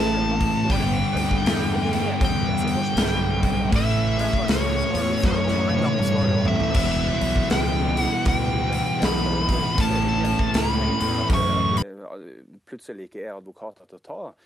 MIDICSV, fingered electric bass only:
0, 0, Header, 1, 2, 480
1, 0, Start_track
1, 0, Tempo, 756620
1, 445, Time_signature, 4, 2, 24, 8
1, 7501, End_track
2, 0, Start_track
2, 0, Title_t, "Fingered electric bass"
2, 0, Program_c, 0, 33
2, 0, Note_on_c, 0, 33, 90
2, 306, Note_off_c, 0, 33, 0
2, 442, Note_on_c, 0, 31, 98
2, 655, Note_off_c, 0, 31, 0
2, 728, Note_on_c, 0, 38, 97
2, 865, Note_off_c, 0, 38, 0
2, 916, Note_on_c, 0, 40, 88
2, 1263, Note_off_c, 0, 40, 0
2, 1401, Note_on_c, 0, 40, 101
2, 1746, Note_off_c, 0, 40, 0
2, 1873, Note_on_c, 0, 35, 96
2, 2362, Note_off_c, 0, 35, 0
2, 2362, Note_on_c, 0, 33, 98
2, 2707, Note_off_c, 0, 33, 0
2, 2840, Note_on_c, 0, 37, 94
2, 3053, Note_off_c, 0, 37, 0
2, 3134, Note_on_c, 0, 40, 88
2, 3268, Note_off_c, 0, 40, 0
2, 3319, Note_on_c, 0, 42, 98
2, 3665, Note_off_c, 0, 42, 0
2, 3797, Note_on_c, 0, 43, 96
2, 4144, Note_off_c, 0, 43, 0
2, 4280, Note_on_c, 0, 28, 96
2, 4493, Note_off_c, 0, 28, 0
2, 4572, Note_on_c, 0, 35, 89
2, 4707, Note_off_c, 0, 35, 0
2, 4760, Note_on_c, 0, 37, 96
2, 5106, Note_off_c, 0, 37, 0
2, 5239, Note_on_c, 0, 38, 98
2, 5586, Note_off_c, 0, 38, 0
2, 5720, Note_on_c, 0, 35, 92
2, 6067, Note_off_c, 0, 35, 0
2, 6203, Note_on_c, 0, 33, 91
2, 6549, Note_off_c, 0, 33, 0
2, 6687, Note_on_c, 0, 37, 89
2, 6899, Note_off_c, 0, 37, 0
2, 6982, Note_on_c, 0, 40, 83
2, 7114, Note_off_c, 0, 40, 0
2, 7165, Note_on_c, 0, 42, 98
2, 7501, Note_off_c, 0, 42, 0
2, 7501, End_track
0, 0, End_of_file